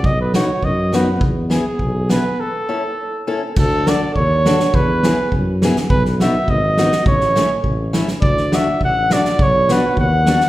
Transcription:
<<
  \new Staff \with { instrumentName = "Flugelhorn" } { \time 2/4 \key a \major \tempo 4 = 103 dis''16 b'16 cis''8 dis''8 b'8 | r8 gis'4 b'8 | a'4. r8 | a'8 d''8 cis''4 |
b'4 r4 | b'8 e''8 dis''4 | cis''4 r4 | d''8 e''8 fis''8 d''8 |
cis''8 b'8 fis''4 | }
  \new Staff \with { instrumentName = "Steel-string acoustic guitar" } { \time 2/4 \key a \major r8 <b dis' fis'>8 r8 <b dis' fis'>8 | r8 <b e' gis'>8 r8 <b e' gis'>8 | r8 <cis' e' a'>8 r8 <cis' e' a'>8 | r8 <d' fis' a'>8 r8 <d' fis' a'>8 |
r8 <b e' gis'>8 r8 <b e' gis'>8 | r8 <b dis' fis'>8 r8 <b dis' fis'>8 | r8 <a cis' e'>8 r8 <a cis' e'>8 | r8 <a d' fis'>8 r8 <a d' fis'>8 |
r8 <b d' fis'>8 r8 <b d' fis'>8 | }
  \new Staff \with { instrumentName = "Tuba" } { \clef bass \time 2/4 \key a \major b,,4 fis,4 | e,4 b,,4 | r2 | d,4 dis,4 |
e,4 fis,4 | b,,4 gis,,4 | a,,4 a,,4 | d,4 a,,4 |
b,,4 dis,4 | }
  \new DrumStaff \with { instrumentName = "Drums" } \drummode { \time 2/4 bd8 sn8 bd8 sn8 | bd8 sn8 bd8 sn8 | r4 r4 | <cymc bd>8 sn8 bd8 sn16 sn16 |
bd8 sn8 bd8 sn16 sn16 | bd16 sn16 sn8 bd8 sn16 sn16 | bd16 sn16 sn8 bd8 sn16 sn16 | bd16 sn16 sn8 bd8 sn16 sn16 |
bd8 sn8 bd8 sn16 sn16 | }
>>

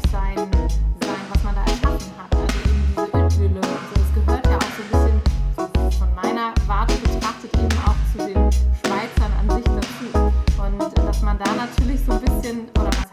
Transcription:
<<
  \new Staff \with { instrumentName = "Synth stab" } { \time 4/4 \key e \lydian \tempo 4 = 92 r8 <e' gis'>16 <b dis' e' ais'>16 r8 <b dis' e' gis'>16 r8. <e' gis'>16 <b dis' e' gis'>16 r8 <b dis' e' gis'>16 r16 | r8 <e' gis'>16 <b cis' e' gis'>16 r8 <b cis' e' gis'>16 r8. <e' gis'>16 <b cis' e' b'>16 r8 <b cis' e' gis'>16 r16 | r8 <e' fis'>16 <ais cis' e' fis'>16 r8 <ais cis' e' fis'>16 r8. <e' gis'>16 <ais cis' e' fis'>16 r8 <ais cis' e' fis'>16 r16 | r8 <dis' fis'>16 <gis b dis' gis'>16 r8 <gis b dis' fis'>16 r8. <dis' fis'>16 <gis b dis' fis'>16 r8 <gis b dis' gis'>16 r16 |
r8 <dis' e'>16 <gis b dis' e'>16 r8 <gis b dis' e'>16 r8. <dis' fis'>16 <gis b dis' e'>16 r8 <gis b dis' e'>16 r16 | }
  \new Staff \with { instrumentName = "Sub bass" } { \clef bass \time 4/4 \key e \lydian e,,8 r16 gis,,8. r8 e,,8. e,,16 r8 gis,,8 | cis,8 r16 e,8. r8 cis,8. cis,16 r8 cis,8 | fis,,8 r16 ais,,8. r8 fis,,8. fis,,16 r8 dis,8 | gis,,8 r16 b,,8. r8 gis,,8. gis,,16 r8 b,,8 |
e,,8 r16 gis,,8. r8 e,,8. e,,16 r8 gis,,8 | }
  \new DrumStaff \with { instrumentName = "Drums" } \drummode { \time 4/4 <hh bd>8 hh16 bd16 hh8 <hc hh sn>8 <hh bd>8 <hh sn>16 bd16 hh8 <hh bd>16 <hc sn>16 | <hh bd>8 hh8 hh8 <hc hh sn>8 <hh bd>8 hh16 bd16 <hc hh sn>8 hh8 | <hh bd>8 hh16 bd16 hh8 hh8 <hh bd>8 <hh sn>16 <bd ss>16 <hh sn>8 <hh bd>16 <hc sn>16 | <hh bd>8 hh8 hh8 <hc hh sn>8 <hh bd>8 hh16 bd16 <hc hh sn>8 hh8 |
<hh bd>8 hh16 bd16 hh8 <hc hh sn>8 <hh bd>8 hh16 bd16 hh8 <hh bd>16 <hc sn>16 | }
>>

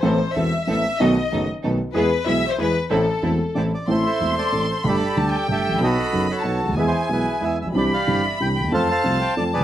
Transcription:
<<
  \new Staff \with { instrumentName = "Violin section" } { \time 3/4 \key a \minor \tempo 4 = 187 c''4 e''4 e''4 | dis''4. r4. | b'4 e''8. c''16 b'4 | a'2 r4 |
c'''2. | b''4 a''8 g''4. | b''2 a''4 | gis''2~ gis''8 r8 |
b''2. | a''2. | }
  \new Staff \with { instrumentName = "Bandoneon" } { \time 3/4 \key a \minor << { r2. | r2. | r2. | r2 d''8 d''8 |
c''8 e''4 d''4 c''8 | d''2 e''4 | dis''4. cis''4 r8 | b'16 c''8. b'4 e''8 e''8 |
d''8 f''4 e''8 g''8 g''8 | f''8 a''4 g''8 d''8 d''8 | } \\ { r2. | r2. | r2. | r2. |
<e' a'>8 <a' c''>4 a'4. | <g' a'>2 <g' a'>4 | <fis' a'>4. <fis' a'>4. | <e' gis'>16 <e' gis'>8. <e' gis'>4. r8 |
g'8 d''4. r4 | <a' c''>8 <c'' f''>4. r8 <gis' b'>8 | } >> }
  \new Staff \with { instrumentName = "String section" } { \time 3/4 \key a \minor <b c' a'>8 r8 <b c' a'>8 r8 <b c' a'>8 r8 | <b dis' a'>8 r8 <b dis' a'>8 r8 <b dis' a'>8 r8 | <b e' gis'>8 r8 <b e' gis'>8 r8 <b e' gis'>8 r8 | <c' e' a'>8 r8 <c' e' a'>8 r8 <c' e' a'>8 r8 |
r2. | r2. | r2. | r2. |
r2. | r2. | }
  \new Staff \with { instrumentName = "Grand piano" } { \clef bass \time 3/4 \key a \minor <a,, a, e b c' a'>8 r8 <e,, e, e b c' a'>8 r8 <a,, a, e b c' a'>8 r8 | <b,, b, dis a b fis'>8 r8 <fis,, fis, dis a b fis'>8 r8 <b,, b, dis a b fis'>8 r8 | <e, e gis b gis'>8 r8 <b,, b, e gis b gis'>8 r8 <e, e gis b gis'>8 r8 | <a,, a, e a c' a'>8 r8 <e,, e, e a c' a'>8 r8 <a,, a, e a c' a'>8 r8 |
<a,, a, e a c' a'>8 r8 <e,, e, e a c' a'>8 r8 <a,, a, e a c' a'>8 r8 | <g,, g, g a d' a'>8 r8 <d, d g a d' a'>8 r8 <g,, g, g a d' a'>8 r32 gis,,32 a,,32 bes,,32 | <b,, b, fis b dis' a'>8 r8 <fis,, fis, fis b dis' a'>8 r8 <b,, b, fis b dis' a'>8 r32 cis,32 d,32 dis,32 | <e, e gis b gis'>8 r8 <b,, b, e gis b gis'>8 r8 <e, e gis b gis'>8 r32 a,,32 bes,,32 b,,32 |
<c, c e c' d' g'>8 r8 <g,, g, e c' d' g'>8 r8 <c, c e c' d' g'>8 r32 d,32 dis,32 e,32 | <f, f a c' a'>8 r8 <c, c f a c' a'>8 r8 <f, f a c' a'>8 r32 cis,32 d,32 r32 | }
>>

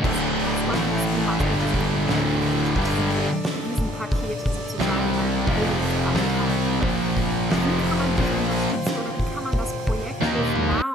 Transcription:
<<
  \new Staff \with { instrumentName = "Synth drone" } { \time 4/4 \key d \phrygian \tempo 4 = 88 << { r2. d''4~ | d''1 | r2 c''4 g''4~ | g''2. r4 | } \\ { a'2 d'2~ | d'2. r4 | r2 f'2~ | f'2. r4 | } >> }
  \new Staff \with { instrumentName = "Distorted electric guitar" } { \clef bass \time 4/4 \key d \phrygian <d, a, d>4 <a, e a>4 <g, d g>4 <d, a, d>4 | <g, d g>8. r2 r16 <c g c'>4 | <f, c f>4 <c g c'>4 <bes, f bes>4 <f, c f>4 | <bes, f bes>8. r2 r16 <ees bes ees'>4 | }
  \new Staff \with { instrumentName = "Distorted electric guitar" } { \clef bass \time 4/4 \key d \phrygian <d, a, d>4 <a, e a>4 <g, d g>4 <d, a, d>4 | <g, d g>8. r2 r16 <c g c'>4 | <f, c f>4 <c g c'>4 <bes, f bes>4 <f, c f>4 | <bes, f bes>8. r2 r16 <ees bes ees'>4 | }
  \new Staff \with { instrumentName = "Overdriven electric guitar" } { \clef bass \time 4/4 \key d \phrygian <d, a, d>4 <a, e a>4 <g, d g>4 <d, a, d>4 | <g, d g>8. r2 r16 <c g c'>4 | <f, c f>4 <c g c'>4 <bes, f bes>4 <f, c f>4 | <bes, f bes>8. r2 r16 <ees bes ees'>4 | }
  \new Staff \with { instrumentName = "Picked electric bass" } { \clef bass \time 4/4 \key d \phrygian d,,4 a,,4 g,,4 d,,4 | g,,8. r2 r16 c,4 | f,,4 c,4 bes,,4 f,,4 | bes,,8. r2 r16 ees,4 | }
  \new DrumStaff \with { instrumentName = "Drums" } \drummode { \time 4/4 <cymc bd>8 hho8 <hho sn>8 hho8 <hho bd>8 <hho bd>8 <hho sn>8 hho8 | <hho bd>8 hho8 <hho sn>8 <hho bd>8 <hho bd>8 <hho bd>8 <hho sn>8 hho8 | <hho bd>8 hho8 <hho sn>8 hho8 <hho bd>8 <hho bd>8 <hho sn>8 hho8 | <hho bd>8 hho8 <hho sn>8 <hho bd>8 <hho bd>8 <hho bd>8 sn16 tommh16 toml16 tomfh16 | }
>>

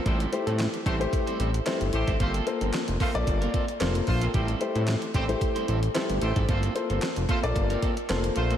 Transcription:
<<
  \new Staff \with { instrumentName = "Grand piano" } { \time 4/4 \key g \dorian \tempo 4 = 112 r8 <a e' g' c''>4 r16 <a e' g' c''>4 r16 <a e' g' c''>4 | r8 <bes f' a' c''>4 r16 <bes f' a' d''>4 r16 <bes f' a' c''>4 | r8 <a e' g' c''>4 r16 <a e' g' c''>4 r16 <a e' g' c''>4 | r8 <bes f' a' c''>4 r16 <bes f' a' d''>4 r16 <bes f' a' c''>4 | }
  \new Staff \with { instrumentName = "Horn section" } { \time 4/4 \key g \dorian <a g' c''>16 r4 r16 <a g' c''>16 r4. r16 <a g' c''>8 | <a f' c''>16 r4 r16 <a f' c''>16 r4. r16 <a f' c''>8 | <a g' c''>16 r4 r16 <a g' c''>16 r4. r16 <a g' c''>8 | <a f' c''>16 r4 r16 <a f' c''>16 r4. r16 <a f' c''>8 | }
  \new Staff \with { instrumentName = "Clean electric guitar" } { \time 4/4 \key g \dorian <g c' e' a'>8 r16 <g c' e' a'>16 r8 <g c' e' a'>16 r8 <g c' e' c''>16 <g c' e' a'>16 r16 <g c' e' a'>16 r8 <g c' e' a'>16 | <bes c' f' a'>8 r16 <bes c' f' a'>16 r8 <bes c' f' a'>16 r8 <bes c' f' bes'>16 <bes c' f' a'>16 r16 <bes c' f' a'>16 r8 <bes c' f' a'>16 | <g c' e' a'>8 r16 <g c' e' a'>16 r8 <g c' e' a'>16 r8 <g c' e' c''>16 <g c' e' a'>16 r16 <g c' e' a'>16 r8 <g c' e' a'>16 | <bes c' f' a'>8 r16 <bes c' f' a'>16 r8 <bes c' f' a'>16 r8 <bes c' f' bes'>16 <bes c' f' a'>16 r16 <bes c' f' a'>16 r8 <bes c' f' a'>16 | }
  \new Staff \with { instrumentName = "Analog synth bass" } { \clef bass \time 4/4 \key g \dorian a,,8 r16 a,8 r16 a,,8 r8 a,,8 r16 g,,16 a,,16 aes,,16 | g,,8 r16 g,,16 r16 f,,16 r16 bes,,16 g,,8 r8 f,,8 bes,,8 | a,,8 r16 a,8 r16 a,,8 r8 a,,8 r16 g,,16 a,,16 aes,,16 | g,,8 r16 g,,16 r16 f,,16 r16 bes,,16 g,,8 r8 f,,8 bes,,8 | }
  \new DrumStaff \with { instrumentName = "Drums" } \drummode { \time 4/4 <hh bd>16 hh16 hh16 hh16 <hc hh sn>16 hh16 <hh bd>16 hh16 <hh bd>16 hh16 hh16 hh16 <hc hh sn>16 hh16 hh16 <hh bd>16 | <hh bd>16 hh16 hh16 hh16 <hc hh sn>16 hh16 <hho bd>16 hh16 <hh bd>16 hh16 <hh bd>16 hh16 <hc hh sn>16 hh16 <hho bd>16 hh16 | <hh bd>16 hh16 hh16 hh16 <hc hh sn>16 hh16 <hh bd>16 hh16 <hh bd>16 hh16 hh16 hh16 <hc hh sn>16 hh16 hh16 <hh bd>16 | <hh bd>16 hh16 hh16 hh16 <hc hh sn>16 hh16 <hh bd>16 hh16 <hh bd>16 hh16 <hh bd>16 hh16 <hc hh sn>16 hh16 hh16 hh16 | }
>>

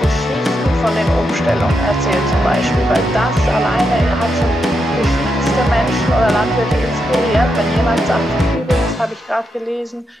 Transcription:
<<
  \new Staff \with { instrumentName = "Overdriven electric guitar" } { \time 4/4 \key a \major \tempo 4 = 143 <d a d' fis' a'>8 <d' fis' a'>8 <a d' fis' a'>8 <e b d' gis' b'>8 <e b d' gis' b'>4 <b d' gis' b'>8 <d' gis' b'>8 | <cis eis gis cis' eis' b'>8 <gis cis' eis' b'>8 <gis cis' eis' b'>8 <gis cis' eis' b'>8 <b, fis b dis' fis'>4 <fis b dis' fis'>8 <b dis' fis'>8 | <d fis a d' fis'>8 <a d' fis'>8 <fis a d' fis'>8 <e b d' gis'>8 <e b d' gis'>4 <e b d' gis'>8 <b d' gis'>8 | <cis eis gis cis' eis' b'>8 <gis cis' eis' b'>8 <gis cis' eis' b'>8 <gis cis' eis' b'>8 <b, fis b dis' fis'>4 <fis b dis' fis'>8 <b dis' fis'>8 |
<d fis a d' fis'>8 <a d' fis'>8 <fis a d' fis'>8 <e b d' gis'>8 <e b d' gis'>4 <e b d' gis'>8 <b d' gis'>8 | <a, e a cis' e'>16 r8 <a, e a cis' e'>8 r2 r8. | }
  \new Staff \with { instrumentName = "Overdriven electric guitar" } { \time 4/4 \key a \major r1 | cis8 eis'8 b8 gis8 b,8 fis'8 b8 fis'8 | d8 fis'8 e'8 e,8 d'8 gis'8 b8 gis'8 | cis8 gis'8 b8 gis8 b,8 fis'8 b8 fis'8 |
d8 e'8 d'8 e,8 d'8 e'8 gis8 e'8 | <a, e a cis' e'>16 r8 <a, e a cis' e'>8 r2 r8. | }
  \new Staff \with { instrumentName = "Picked electric bass" } { \clef bass \time 4/4 \key a \major d,8. b,8. e,4.~ e,16 e,8 d,16 | cis,16 r16 cis,4~ cis,16 b,,16 b,,16 dis,16 gis,,4 b,,16 r16 | d,8. b,,8. e,4.~ e,16 e,8 d,16 | cis,16 r16 cis,4~ cis,16 b,,16 b,,16 dis,16 gis,,4 b,,16 r16 |
d,8. d,8. e,4.~ e,16 e,8 b,,16 | a,,16 r8 a,,8 r2 r8. | }
  \new DrumStaff \with { instrumentName = "Drums" } \drummode { \time 4/4 <cymc bd>4 <cymc sn>8 bd8 cymc8 bd8 sn16 tommh16 toml16 tomfh16 | <cymc bd>4 <cymc sn>8 bd8 cymc16 sn16 bd8 <cymc sn>4 | <cymc bd>4 <cymc sn>8 bd8 cymc8 bd8 <cymc sn>4 | <cymc bd>4 <cymc sn>8 bd8 cymc16 sn16 bd8 <cymc sn>4 |
<cymc bd>4 <cymc sn>8 bd8 cymc16 sn16 bd8 <cymc sn>4 | <bd sn>8. <cymc bd>16 r4 r4 r4 | }
>>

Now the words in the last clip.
Geschichten von den Umstellungen erzählt zum Beispiel, weil das alleine hat schon verschiedenste Menschen oder Landwirte inspiriert, wenn jemand sagt, übrigens habe ich gerade gelesen